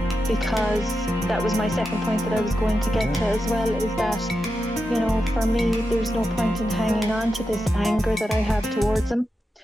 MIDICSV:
0, 0, Header, 1, 6, 480
1, 0, Start_track
1, 0, Tempo, 645161
1, 1864, Time_signature, 4, 2, 24, 8
1, 6790, End_track
2, 0, Start_track
2, 0, Title_t, "String section"
2, 0, Program_c, 0, 48
2, 0, Note_on_c, 0, 53, 83
2, 0, Note_on_c, 0, 58, 76
2, 0, Note_on_c, 0, 60, 89
2, 0, Note_on_c, 0, 70, 91
2, 0, Note_on_c, 0, 72, 78
2, 5692, Note_off_c, 0, 53, 0
2, 5701, Note_on_c, 0, 53, 86
2, 5702, Note_off_c, 0, 58, 0
2, 5702, Note_off_c, 0, 72, 0
2, 5703, Note_off_c, 0, 70, 0
2, 5704, Note_off_c, 0, 60, 0
2, 6114, Note_on_c, 0, 60, 72
2, 6790, Note_off_c, 0, 53, 0
2, 6790, Note_off_c, 0, 60, 0
2, 6790, End_track
3, 0, Start_track
3, 0, Title_t, "Nylon-string guitar"
3, 0, Program_c, 1, 24
3, 319, Note_on_c, 1, 53, 84
3, 414, Note_off_c, 1, 53, 0
3, 424, Note_on_c, 1, 58, 74
3, 785, Note_off_c, 1, 58, 0
3, 798, Note_on_c, 1, 53, 72
3, 893, Note_off_c, 1, 53, 0
3, 905, Note_on_c, 1, 53, 72
3, 1134, Note_off_c, 1, 53, 0
3, 1145, Note_on_c, 1, 63, 61
3, 1266, Note_off_c, 1, 63, 0
3, 1278, Note_on_c, 1, 53, 87
3, 1745, Note_off_c, 1, 53, 0
3, 1758, Note_on_c, 1, 58, 88
3, 1859, Note_off_c, 1, 58, 0
3, 1865, Note_on_c, 1, 53, 67
3, 1992, Note_off_c, 1, 53, 0
3, 1999, Note_on_c, 1, 60, 86
3, 2334, Note_off_c, 1, 60, 0
3, 2345, Note_on_c, 1, 53, 75
3, 2472, Note_off_c, 1, 53, 0
3, 2958, Note_on_c, 1, 65, 88
3, 3059, Note_off_c, 1, 65, 0
3, 3200, Note_on_c, 1, 53, 87
3, 3294, Note_off_c, 1, 53, 0
3, 3304, Note_on_c, 1, 58, 97
3, 3534, Note_off_c, 1, 58, 0
3, 3542, Note_on_c, 1, 63, 93
3, 3772, Note_off_c, 1, 63, 0
3, 3784, Note_on_c, 1, 53, 71
3, 3912, Note_off_c, 1, 53, 0
3, 4157, Note_on_c, 1, 53, 89
3, 4253, Note_off_c, 1, 53, 0
3, 4263, Note_on_c, 1, 58, 75
3, 4624, Note_off_c, 1, 58, 0
3, 4635, Note_on_c, 1, 53, 72
3, 4732, Note_off_c, 1, 53, 0
3, 4742, Note_on_c, 1, 53, 78
3, 4864, Note_off_c, 1, 53, 0
3, 4983, Note_on_c, 1, 53, 65
3, 5105, Note_off_c, 1, 53, 0
3, 5118, Note_on_c, 1, 58, 90
3, 5213, Note_off_c, 1, 58, 0
3, 5223, Note_on_c, 1, 57, 72
3, 5345, Note_off_c, 1, 57, 0
3, 5598, Note_on_c, 1, 57, 65
3, 5699, Note_off_c, 1, 57, 0
3, 5706, Note_on_c, 1, 53, 79
3, 5833, Note_off_c, 1, 53, 0
3, 5841, Note_on_c, 1, 65, 72
3, 5900, Note_off_c, 1, 65, 0
3, 5946, Note_on_c, 1, 53, 73
3, 6073, Note_off_c, 1, 53, 0
3, 6425, Note_on_c, 1, 60, 92
3, 6790, Note_off_c, 1, 60, 0
3, 6790, End_track
4, 0, Start_track
4, 0, Title_t, "FM bass"
4, 0, Program_c, 2, 39
4, 0, Note_on_c, 2, 29, 82
4, 1842, Note_off_c, 2, 29, 0
4, 1864, Note_on_c, 2, 29, 74
4, 3763, Note_off_c, 2, 29, 0
4, 3783, Note_on_c, 2, 29, 78
4, 5683, Note_off_c, 2, 29, 0
4, 5940, Note_on_c, 2, 29, 107
4, 6024, Note_off_c, 2, 29, 0
4, 6316, Note_on_c, 2, 29, 98
4, 6382, Note_off_c, 2, 29, 0
4, 6559, Note_on_c, 2, 29, 81
4, 6693, Note_off_c, 2, 29, 0
4, 6790, End_track
5, 0, Start_track
5, 0, Title_t, "Cajon"
5, 6325, Note_on_c, 9, 38, 80
5, 6400, Note_off_c, 9, 38, 0
5, 6565, Note_on_c, 9, 36, 87
5, 6640, Note_off_c, 9, 36, 0
5, 6790, End_track
6, 0, Start_track
6, 0, Title_t, "Drums"
6, 78, Note_on_c, 9, 26, 28
6, 83, Note_on_c, 9, 82, 19
6, 152, Note_off_c, 9, 26, 0
6, 157, Note_off_c, 9, 82, 0
6, 188, Note_on_c, 9, 82, 68
6, 262, Note_off_c, 9, 82, 0
6, 317, Note_on_c, 9, 75, 69
6, 322, Note_on_c, 9, 82, 32
6, 391, Note_off_c, 9, 75, 0
6, 397, Note_off_c, 9, 82, 0
6, 422, Note_on_c, 9, 26, 88
6, 427, Note_on_c, 9, 82, 36
6, 496, Note_off_c, 9, 26, 0
6, 502, Note_off_c, 9, 82, 0
6, 562, Note_on_c, 9, 82, 20
6, 637, Note_off_c, 9, 82, 0
6, 667, Note_on_c, 9, 82, 71
6, 742, Note_off_c, 9, 82, 0
6, 802, Note_on_c, 9, 82, 30
6, 877, Note_off_c, 9, 82, 0
6, 907, Note_on_c, 9, 82, 39
6, 982, Note_off_c, 9, 82, 0
6, 1042, Note_on_c, 9, 82, 20
6, 1116, Note_off_c, 9, 82, 0
6, 1147, Note_on_c, 9, 82, 80
6, 1222, Note_off_c, 9, 82, 0
6, 1281, Note_on_c, 9, 82, 30
6, 1356, Note_off_c, 9, 82, 0
6, 1381, Note_on_c, 9, 26, 90
6, 1386, Note_on_c, 9, 82, 40
6, 1455, Note_off_c, 9, 26, 0
6, 1461, Note_off_c, 9, 82, 0
6, 1521, Note_on_c, 9, 82, 21
6, 1595, Note_off_c, 9, 82, 0
6, 1627, Note_on_c, 9, 82, 70
6, 1701, Note_off_c, 9, 82, 0
6, 1761, Note_on_c, 9, 82, 29
6, 1835, Note_off_c, 9, 82, 0
6, 1867, Note_on_c, 9, 82, 43
6, 1941, Note_off_c, 9, 82, 0
6, 2002, Note_on_c, 9, 82, 21
6, 2076, Note_off_c, 9, 82, 0
6, 2106, Note_on_c, 9, 82, 72
6, 2181, Note_off_c, 9, 82, 0
6, 2237, Note_on_c, 9, 75, 75
6, 2242, Note_on_c, 9, 82, 35
6, 2311, Note_off_c, 9, 75, 0
6, 2316, Note_off_c, 9, 82, 0
6, 2342, Note_on_c, 9, 26, 85
6, 2347, Note_on_c, 9, 82, 40
6, 2416, Note_off_c, 9, 26, 0
6, 2421, Note_off_c, 9, 82, 0
6, 2482, Note_on_c, 9, 82, 20
6, 2557, Note_off_c, 9, 82, 0
6, 2587, Note_on_c, 9, 82, 73
6, 2662, Note_off_c, 9, 82, 0
6, 2722, Note_on_c, 9, 82, 31
6, 2796, Note_off_c, 9, 82, 0
6, 2828, Note_on_c, 9, 82, 39
6, 2903, Note_off_c, 9, 82, 0
6, 2963, Note_on_c, 9, 82, 21
6, 3038, Note_off_c, 9, 82, 0
6, 3069, Note_on_c, 9, 82, 79
6, 3143, Note_off_c, 9, 82, 0
6, 3199, Note_on_c, 9, 75, 62
6, 3204, Note_on_c, 9, 82, 30
6, 3273, Note_off_c, 9, 75, 0
6, 3278, Note_off_c, 9, 82, 0
6, 3303, Note_on_c, 9, 26, 88
6, 3308, Note_on_c, 9, 82, 39
6, 3378, Note_off_c, 9, 26, 0
6, 3383, Note_off_c, 9, 82, 0
6, 3445, Note_on_c, 9, 82, 22
6, 3519, Note_off_c, 9, 82, 0
6, 3548, Note_on_c, 9, 82, 72
6, 3623, Note_off_c, 9, 82, 0
6, 3684, Note_on_c, 9, 82, 30
6, 3758, Note_off_c, 9, 82, 0
6, 3789, Note_on_c, 9, 82, 41
6, 3863, Note_off_c, 9, 82, 0
6, 3918, Note_on_c, 9, 26, 26
6, 3923, Note_on_c, 9, 82, 20
6, 3993, Note_off_c, 9, 26, 0
6, 3998, Note_off_c, 9, 82, 0
6, 4029, Note_on_c, 9, 82, 74
6, 4103, Note_off_c, 9, 82, 0
6, 4158, Note_on_c, 9, 75, 73
6, 4163, Note_on_c, 9, 82, 32
6, 4233, Note_off_c, 9, 75, 0
6, 4238, Note_off_c, 9, 82, 0
6, 4264, Note_on_c, 9, 26, 84
6, 4269, Note_on_c, 9, 82, 41
6, 4338, Note_off_c, 9, 26, 0
6, 4343, Note_off_c, 9, 82, 0
6, 4403, Note_on_c, 9, 82, 22
6, 4477, Note_off_c, 9, 82, 0
6, 4508, Note_on_c, 9, 82, 73
6, 4582, Note_off_c, 9, 82, 0
6, 4643, Note_on_c, 9, 82, 30
6, 4717, Note_off_c, 9, 82, 0
6, 4748, Note_on_c, 9, 82, 43
6, 4823, Note_off_c, 9, 82, 0
6, 4883, Note_on_c, 9, 82, 22
6, 4957, Note_off_c, 9, 82, 0
6, 4989, Note_on_c, 9, 82, 77
6, 5063, Note_off_c, 9, 82, 0
6, 5124, Note_on_c, 9, 82, 30
6, 5198, Note_off_c, 9, 82, 0
6, 5224, Note_on_c, 9, 26, 81
6, 5229, Note_on_c, 9, 82, 41
6, 5298, Note_off_c, 9, 26, 0
6, 5304, Note_off_c, 9, 82, 0
6, 5363, Note_on_c, 9, 82, 21
6, 5437, Note_off_c, 9, 82, 0
6, 5468, Note_on_c, 9, 82, 69
6, 5542, Note_off_c, 9, 82, 0
6, 5603, Note_on_c, 9, 82, 30
6, 5678, Note_off_c, 9, 82, 0
6, 5702, Note_on_c, 9, 36, 104
6, 5704, Note_on_c, 9, 46, 59
6, 5709, Note_on_c, 9, 82, 45
6, 5777, Note_off_c, 9, 36, 0
6, 5779, Note_off_c, 9, 46, 0
6, 5784, Note_off_c, 9, 82, 0
6, 5838, Note_on_c, 9, 46, 31
6, 5844, Note_on_c, 9, 82, 22
6, 5913, Note_off_c, 9, 46, 0
6, 5918, Note_off_c, 9, 82, 0
6, 5949, Note_on_c, 9, 82, 80
6, 6023, Note_off_c, 9, 82, 0
6, 6079, Note_on_c, 9, 46, 53
6, 6079, Note_on_c, 9, 75, 81
6, 6084, Note_on_c, 9, 82, 36
6, 6153, Note_off_c, 9, 46, 0
6, 6153, Note_off_c, 9, 75, 0
6, 6158, Note_off_c, 9, 82, 0
6, 6182, Note_on_c, 9, 36, 111
6, 6184, Note_on_c, 9, 26, 96
6, 6184, Note_on_c, 9, 46, 57
6, 6189, Note_on_c, 9, 82, 42
6, 6257, Note_off_c, 9, 36, 0
6, 6258, Note_off_c, 9, 26, 0
6, 6258, Note_off_c, 9, 46, 0
6, 6264, Note_off_c, 9, 82, 0
6, 6323, Note_on_c, 9, 82, 22
6, 6398, Note_off_c, 9, 82, 0
6, 6429, Note_on_c, 9, 82, 70
6, 6504, Note_off_c, 9, 82, 0
6, 6559, Note_on_c, 9, 46, 44
6, 6564, Note_on_c, 9, 82, 33
6, 6634, Note_off_c, 9, 46, 0
6, 6639, Note_off_c, 9, 82, 0
6, 6662, Note_on_c, 9, 36, 106
6, 6664, Note_on_c, 9, 46, 58
6, 6669, Note_on_c, 9, 82, 42
6, 6736, Note_off_c, 9, 36, 0
6, 6738, Note_off_c, 9, 46, 0
6, 6744, Note_off_c, 9, 82, 0
6, 6790, End_track
0, 0, End_of_file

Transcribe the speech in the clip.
because that was my second point that I was going to get Yeah. to as well is that, you know, for me, there's no point in hanging on to this anger that I have towards him.